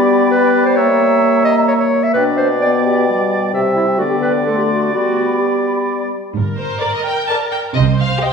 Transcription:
Already playing: bassoon G3, french horn section B3, clarinet G4, oboe D5, flute section B5
0.31 clarinet B4
0.66 clarinet C5
0.76 french horn section A#3, clarinet C#5, oboe E5, flute section A#5
1.45 clarinet D#5
1.68 clarinet C#5
1.80 clarinet C#5
2.04 clarinet E5
2.14 bassoon B2, french horn section D4, clarinet B4, oboe D5, flute section G5
2.37 clarinet C5
2.61 french horn section B3, clarinet D5
2.84 clarinet G4
3.09 french horn section G3
3.53 bassoon C3, oboe E5
3.76 clarinet E4
3.98 bassoon D3, french horn section B3, clarinet F#4, oboe D5
4.11 clarinet G4
4.22 clarinet B4
4.46 french horn section A3, clarinet A4, flute section C6
4.58 clarinet G4
4.69 clarinet F#4
4.93 bassoon G3, french horn section B3, clarinet F#4, flute section B5
5.40 clarinet G4
6.36 double bass section G1, cello section G2, viola section A#4
6.60 violin section C5
6.82 violin section A#4 D5
6.94 violin section D#5
7.05 violin section G5
7.28 violin section A#4 D5 A5
7.52 violin section G5
7.75 double bass section C2, cello section C3, viola section C5, violin section D#5
8.00 violin section F5
8.23 violin section G4 D#5 G5

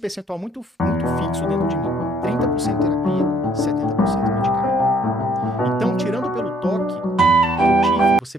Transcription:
0.80 grand piano E2
1.04 grand piano B2
1.20 grand piano E3
1.44 grand piano G3
1.60 grand piano E3
1.84 grand piano B2
2.00 grand piano E3
2.23 grand piano B2
2.39 grand piano D2
2.64 grand piano A2
2.79 grand piano D3
3.05 grand piano F#3
3.20 grand piano D3
3.44 grand piano A2
3.59 grand piano D3
3.83 grand piano A2
3.99 grand piano C2
4.23 grand piano A2
4.39 grand piano C3
4.64 grand piano C4
4.80 grand piano C3
5.03 grand piano A2
5.19 grand piano C3
5.42 grand piano A2
5.59 grand piano B2
5.83 grand piano F#3
5.99 grand piano D4
6.22 grand piano F#4
6.38 grand piano D4
6.63 grand piano F#3
6.79 grand piano D4
7.03 grand piano F#3
7.19 grand piano E2, tin whistle B5
7.43 tin whistle A5
7.58 grand piano G3 B3 E4, tin whistle G5
7.83 tin whistle B5
7.98 grand piano G3 B3 E4, tin whistle G5

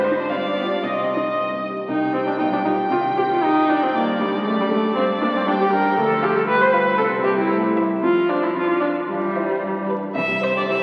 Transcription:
Already playing: grand piano G#2 C4, viola C5, violin C5
0.04 cello D#4
0.11 grand piano D#4 C5
0.18 cello D4
0.29 grand piano G2, cello C4, viola D5, violin F5
0.46 grand piano D4
0.57 cello B3
0.64 grand piano F4 G4
0.70 cello D4
0.82 grand piano C2, cello C4, violin D#5, viola D#5
1.00 grand piano C4
1.17 grand piano D#4
1.34 grand piano G2
1.53 grand piano C4
1.70 grand piano G4
1.88 grand piano C2, viola D#4, violin G5
2.14 viola C4, grand piano D#4 G4
2.27 viola D4
2.38 grand piano B1, cello G3, viola D#4, violin G5
2.53 viola D4
2.64 viola D#4, grand piano F4 G4
2.90 grand piano C2, cello D#3, viola F4
3.17 grand piano C4, viola G4
3.30 viola F4
3.42 viola D#4, grand piano G4
3.70 viola D4, grand piano D#4
3.83 viola C4
3.93 grand piano G2, cello D3, viola A#3, violin D5
4.21 viola G3, grand piano D4 G4
4.35 viola G#3
4.45 grand piano F#2, cello A3, viola A3, violin D5
4.61 viola G3
4.70 viola A3, grand piano D4 A4
4.95 grand piano G2, cello G3, viola C4
5.21 grand piano A#3, viola D4
5.36 viola C4
5.46 viola D4, grand piano G4, violin G5
5.60 viola G4
5.72 grand piano D4, viola A#4
5.98 grand piano D2, cello F3, viola A4
6.23 grand piano G3, viola G4, violin F5
6.36 viola A4
6.48 cello G3, grand piano G4, viola B4
6.62 viola C5
6.72 grand piano F4, viola B4, violin F5
6.97 grand piano C2, cello C4, viola A4
7.23 grand piano G3, viola G4, violin E5
7.39 viola E4
7.51 cello A3, grand piano C5
7.76 cello G3, grand piano E4, violin E5
8.02 grand piano F2, cello F3, viola F4
8.29 viola D4, grand piano F4 C5, violin C5
8.43 viola E4
8.55 grand piano F2, viola F4
8.81 viola D4, grand piano F4 D5, violin D5
9.09 grand piano G2, cello E3, viola G3
9.36 grand piano E4 C5, violin C5
9.62 grand piano G2
9.89 grand piano D4 B4, violin B4
10.15 grand piano C2, cello E3, violin E5
10.28 grand piano G3
10.41 cello C3, grand piano C5, violin C5
10.55 cello D3, grand piano G4, violin D5
10.68 cello E3, viola G4, grand piano C5, violin E5

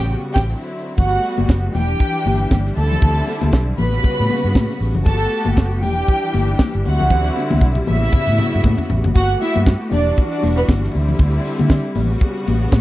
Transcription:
Already playing: fingered electric bass A1, string section C#3 G3 B3 F#4, violin section G4 G5
0.33 fingered electric bass A1, violin section G4 G5, kick, snare, crash
0.47 string section D3 F#3 C4 E4
0.97 fingered electric bass G1, string section G3 A3 B3 F#4, violin section F#4 F#5, kick, closed hi-hat, muted conga, low conga
1.23 open hi-hat
1.38 fingered electric bass G1, closed hi-hat, high conga
1.49 fingered electric bass F#1, kick, snare, closed hi-hat, muted conga
1.74 fingered electric bass E1, string section E3 G3 D4 G4, violin section G4 G5, open hi-hat, muted conga, high conga, low conga
1.88 closed hi-hat
1.99 kick, closed hi-hat
2.26 fingered electric bass G1, open hi-hat, high conga
2.40 closed hi-hat
2.51 fingered electric bass G1, kick, snare, closed hi-hat, high conga
2.66 snare
2.76 fingered electric bass D2, string section D3 C4 E4, violin section A4 A5, open hi-hat, muted conga
2.91 closed hi-hat, low conga
3.02 fingered electric bass D2, kick, closed hi-hat, muted conga, low conga
3.27 open hi-hat, muted conga
3.42 fingered electric bass D2, closed hi-hat, high conga
3.53 fingered electric bass B1, kick, snare, closed hi-hat, muted conga
3.78 fingered electric bass A1, string section C#3 B3 F#4, violin section B4 B5, open hi-hat, muted conga, high conga, low conga
3.91 closed hi-hat
4.03 muted fingered electric bass stroke, kick, closed hi-hat, muted conga
4.20 fingered electric bass A2
4.30 open hi-hat, muted conga, high conga
4.44 fingered electric bass G2, closed hi-hat
4.55 fingered electric bass A2, kick, snare, closed hi-hat, muted conga, high conga
4.71 snare
4.81 fingered electric bass A1, open hi-hat
4.94 fingered electric bass F#1, closed hi-hat, low conga
5.05 fingered electric bass G1, string section A3 B3 F#4 G4, violin section A4 A5, kick, closed hi-hat, muted conga, low conga, shaker
5.19 shaker
5.32 open hi-hat
5.45 fingered electric bass G1, closed hi-hat, high conga, shaker
5.57 fingered electric bass F#1, kick, snare, closed hi-hat, muted conga, shaker
5.71 shaker
5.82 fingered electric bass E1, string section E3 G3 D4 G4, violin section G4 G5, open hi-hat, high conga, low conga, shaker
5.96 closed hi-hat, shaker
6.07 kick, closed hi-hat, shaker
6.22 shaker
6.33 fingered electric bass G1, open hi-hat, muted conga, high conga
6.48 closed hi-hat, shaker
6.59 kick, snare, closed hi-hat, muted conga, high conga, shaker
6.73 fingered electric bass G1, shaker
6.85 fingered electric bass D2, string section D3 C4 E4, violin section F#4 F#5, open hi-hat, muted conga
6.98 fingered electric bass C#2, closed hi-hat, low conga, shaker
7.10 fingered electric bass D2, kick, high tom, muted conga, low conga, shaker
7.24 high tom, shaker
7.36 muted conga
7.50 fingered electric bass D2, high tom, high conga, shaker
7.61 fingered electric bass B1, kick, muted conga, shaker
7.75 mid tom, shaker
7.87 fingered electric bass A1, string section C#3 B3 F#4, violin section E4 E5, high conga, low conga, shaker
8.01 shaker
8.12 muted fingered electric bass stroke, kick, mid tom, shaker
8.26 fingered electric bass A2, mid tom, shaker
8.38 mid tom, high conga
8.53 fingered electric bass G2, shaker
8.64 fingered electric bass A2, kick, floor tom, muted conga, high conga, shaker
8.78 floor tom, shaker
8.90 fingered electric bass A1, floor tom
9.04 fingered electric bass F#1, floor tom, high conga, low conga, shaker
9.15 fingered electric bass G1, string section A3 B3 F#4 G4, violin section F#4 F#5, kick, closed hi-hat, shaker
9.29 shaker
9.40 violin section E4 E5, open hi-hat, muted conga, shaker
9.55 fingered electric bass G2, high conga, shaker
9.66 kick, snare, closed hi-hat, muted conga, shaker
9.81 shaker
9.92 fingered electric bass E1, string section E3 G3 D4 F#4, violin section D4 D5, open hi-hat, high conga, low conga, shaker
10.06 shaker
10.17 kick, closed hi-hat, muted conga, shaker
10.31 violin section D4 D5, shaker
10.43 fingered electric bass E1, open hi-hat, muted conga, high conga
10.56 violin section B3 B4, shaker
10.68 fingered electric bass G1, kick, snare, closed hi-hat, muted conga, high conga, shaker
10.83 snare, shaker
10.94 fingered electric bass D2, string section D3 C4 E4, open hi-hat, muted conga, shaker
11.07 low conga, shaker
11.19 fingered electric bass D2, kick, closed hi-hat, muted conga, shaker
11.33 shaker
11.44 open hi-hat, shaker
11.58 fingered electric bass D3, high conga, shaker
11.69 kick, snare, closed hi-hat, muted conga, shaker
11.84 shaker
11.95 fingered electric bass A1, string section C#3 B3 F#4, open hi-hat, muted conga, high conga, low conga, shaker
12.10 shaker
12.20 kick, closed hi-hat, muted conga, shaker
12.36 shaker
12.46 fingered electric bass A1, open hi-hat, muted conga, high conga
12.61 shaker
12.72 fingered electric bass A2, kick, snare, closed hi-hat, high conga, shaker

